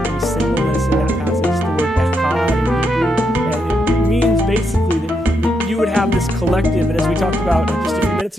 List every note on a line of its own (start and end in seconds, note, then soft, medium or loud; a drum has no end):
0.00 0.51 G1 medium
0.00 0.16 F3 medium
0.00 0.16 F4 medium
0.00 0.16 F5 medium
0.05 0.26 F4 medium
0.05 high bongo loud
0.05 high timbale medium
0.05 claves medium
0.05 maracas medium
0.22 0.51 A#3 medium
0.22 0.41 A4 medium
0.22 0.51 A#4 medium
0.22 0.51 D5 medium
0.22 high bongo loud
0.22 high conga soft
0.40 0.57 A#4 medium
0.40 high bongo medium
0.40 high conga loud
0.40 high timbale medium
0.40 low timbale medium
0.40 maracas medium
0.57 1.06 C2 medium
0.57 0.86 G3 medium
0.57 0.86 G4 medium
0.57 0.86 A#4 medium
0.57 1.23 C5 medium
0.57 low bongo medium
0.57 high conga soft
0.57 high timbale medium
0.57 claves medium
0.57 maracas soft
0.74 low bongo medium
0.74 high conga soft
0.74 maracas medium
0.92 1.20 G3 medium
0.92 1.21 G4 medium
0.92 1.21 A#4 medium
0.92 low bongo medium
0.92 high conga soft
0.92 high timbale loud
1.08 1.91 F2 medium
1.08 high conga medium
1.08 low timbale medium
1.08 claves medium
1.08 maracas medium
1.27 1.41 A3 medium
1.27 1.42 A4 medium
1.27 1.42 C5 medium
1.27 low bongo medium
1.27 high conga soft
1.27 low timbale medium
1.27 maracas soft
1.44 1.58 F3 medium
1.44 1.59 F4 medium
1.44 1.65 F4 medium
1.44 1.59 F5 medium
1.44 high bongo medium
1.44 high conga soft
1.44 high timbale medium
1.44 maracas medium
1.61 1.90 A3 medium
1.61 1.80 G4 medium
1.61 1.90 A4 medium
1.61 1.90 A5 medium
1.61 high conga soft
1.61 high timbale medium
1.78 2.12 A4 medium
1.78 high bongo medium
1.78 high conga medium
1.78 high timbale medium
1.78 low timbale medium
1.78 claves medium
1.78 maracas medium
1.96 2.45 F2 medium
1.96 2.25 C4 medium
1.96 2.25 C5 medium
1.96 2.25 C6 medium
1.96 high bongo soft
1.96 maracas soft
2.13 2.31 C5 loud
2.13 high bongo medium
2.13 high conga soft
2.13 high timbale medium
2.13 maracas medium
2.31 2.59 F4 medium
2.31 2.49 A#4 medium
2.31 2.60 F5 medium
2.31 2.60 F6 medium
2.31 high bongo soft
2.31 high conga soft
2.31 high timbale medium
2.48 3.30 B1 medium
2.48 2.70 A4 medium
2.48 high bongo soft
2.48 low bongo medium
2.48 high conga medium
2.48 high timbale medium
2.48 low timbale medium
2.48 claves medium
2.48 maracas medium
2.65 2.95 B3 medium
2.65 2.88 G4 loud
2.65 2.95 B4 medium
2.65 2.95 B5 medium
2.65 high bongo soft
2.65 high timbale medium
2.65 maracas soft
2.83 3.05 B4 loud
2.83 high bongo medium
2.83 high conga soft
2.83 high timbale medium
2.83 claves medium
2.83 maracas medium
3.01 3.15 F4 medium
3.01 3.37 A4 medium
3.01 3.15 F5 medium
3.01 3.15 F6 medium
3.01 high conga soft
3.17 3.32 A3 medium
3.17 3.32 A4 medium
3.17 3.32 A5 medium
3.17 high bongo medium
3.17 high conga loud
3.17 high timbale medium
3.17 low timbale medium
3.17 maracas medium
3.34 3.68 E2 medium
3.34 3.63 B3 medium
3.34 3.57 A4 medium
3.34 3.64 B4 medium
3.34 3.64 B5 medium
3.34 high conga soft
3.34 low conga medium
3.34 high timbale medium
3.34 claves medium
3.34 maracas soft
3.52 4.06 G#4 medium
3.52 high bongo medium
3.52 maracas medium
3.69 3.86 B1 medium
3.69 3.84 G#3 medium
3.69 3.84 G#4 medium
3.69 3.84 G#5 medium
3.69 high bongo soft
3.69 high conga soft
3.69 high timbale medium
3.87 4.68 A1 medium
3.87 4.16 E3 medium
3.87 4.16 E4 medium
3.87 4.16 E5 medium
3.87 high bongo soft
3.87 low bongo medium
3.87 high conga medium
3.87 high timbale medium
3.87 low timbale medium
3.87 claves medium
3.87 maracas medium
4.04 high bongo soft
4.04 high conga soft
4.04 maracas soft
4.22 4.36 E3 medium
4.22 4.36 E4 medium
4.22 4.37 E5 medium
4.22 high bongo medium
4.22 high timbale medium
4.22 maracas medium
4.39 4.68 G3 medium
4.39 4.68 G4 medium
4.39 4.68 G5 medium
4.39 high conga soft
4.39 high timbale medium
4.39 maracas medium
4.56 high bongo medium
4.56 high conga medium
4.56 high timbale medium
4.56 low timbale medium
4.56 claves medium
4.56 maracas medium
4.74 5.22 E2 medium
4.74 5.03 A3 medium
4.74 5.03 A4 medium
4.74 5.03 A5 medium
4.74 high bongo soft
4.74 maracas soft
4.91 high bongo medium
4.91 high conga soft
4.91 high timbale medium
4.91 maracas medium
5.08 5.37 E4 medium
5.08 5.38 E5 medium
5.08 5.38 E6 medium
5.08 high bongo soft
5.08 high conga soft
5.08 high timbale medium
5.26 6.07 D#2 medium
5.26 high bongo soft
5.26 low bongo medium
5.26 high conga medium
5.26 high timbale medium
5.26 low timbale medium
5.26 claves medium
5.26 maracas medium
5.43 5.72 A#3 medium
5.43 5.72 A#4 medium
5.43 5.73 A#5 medium
5.43 high bongo soft
5.43 high conga medium
5.43 high timbale medium
5.43 maracas soft
5.60 high bongo medium
5.60 high conga soft
5.60 high timbale medium
5.60 claves medium
5.60 maracas medium
5.78 5.92 D#4 medium
5.78 5.93 D#5 medium
5.78 5.93 D#6 medium
5.78 high conga soft
5.95 6.10 G3 medium
5.95 6.10 G4 medium
5.95 6.10 G5 medium
5.95 high bongo medium
5.95 high conga loud
5.95 high timbale medium
5.95 low timbale medium
5.95 maracas medium
6.12 6.45 A#1 loud
6.12 6.41 A#3 medium
6.12 6.41 A#4 medium
6.12 6.41 A#5 medium
6.12 high bongo soft
6.12 high conga soft
6.12 low conga medium
6.12 high timbale medium
6.12 claves medium
6.12 maracas soft
6.29 high bongo medium
6.29 high conga soft
6.29 maracas medium
6.47 6.64 A1 medium
6.47 6.61 G3 medium
6.47 6.61 G4 medium
6.47 6.62 G5 medium
6.47 high bongo soft
6.47 high conga soft
6.47 high timbale medium
6.63 7.46 G#1 medium
6.63 6.92 D#3 medium
6.63 6.93 D#4 medium
6.63 6.93 D#5 medium
6.63 high bongo soft
6.63 low bongo medium
6.63 high conga medium
6.63 claves medium
6.63 maracas medium
6.81 high bongo soft
6.81 high conga soft
6.81 low timbale medium
6.81 maracas soft
6.99 7.13 D#3 medium
6.99 7.13 D#4 medium
6.99 7.10 F4 medium
6.99 7.13 D#5 medium
6.99 high bongo medium
6.99 high timbale medium
6.99 maracas medium
7.16 7.45 G3 medium
7.16 7.45 G4 medium
7.16 7.38 G4 medium
7.16 7.45 G5 medium
7.16 high conga soft
7.16 high timbale medium
7.16 maracas medium
7.33 7.72 G#4 medium
7.33 high bongo medium
7.33 high conga medium
7.33 high timbale medium
7.33 low timbale medium
7.33 claves medium
7.33 maracas medium
7.51 8.00 D#2 loud
7.51 7.80 G#3 medium
7.51 7.80 G#4 medium
7.51 7.80 G#5 medium
7.51 high bongo soft
7.51 maracas soft
7.68 7.90 C5 medium
7.68 high bongo medium
7.68 high conga soft
7.68 high timbale medium
7.68 maracas medium
7.85 8.14 D#4 medium
7.85 8.07 A#4 medium
7.85 8.14 D#5 medium
7.85 8.14 D#6 medium
7.85 high bongo soft
7.85 high conga soft
7.85 high timbale medium
8.02 8.21 F#2 medium
8.02 8.21 G#4 medium
8.02 high bongo soft
8.02 low bongo medium
8.02 high conga medium
8.02 high timbale medium
8.02 low timbale medium
8.02 claves medium
8.02 maracas medium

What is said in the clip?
it singleness in that passage. It's the word echad in Hebrew. And it means basically that, that you would have this collective. And as we talked about uh, just a few minutes